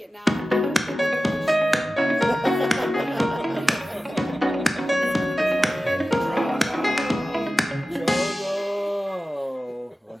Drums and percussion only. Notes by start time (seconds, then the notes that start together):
0.27 kick
0.76 finger snap, kick
1.25 kick
1.73 finger snap, kick
2.22 kick
2.71 finger snap, kick
3.20 kick
3.69 finger snap, kick
4.17 kick
4.66 finger snap, kick
5.15 kick
5.64 finger snap, kick
6.13 kick
6.61 finger snap, kick
6.98 finger snap
7.10 kick
7.59 finger snap, kick
8.08 kick, crash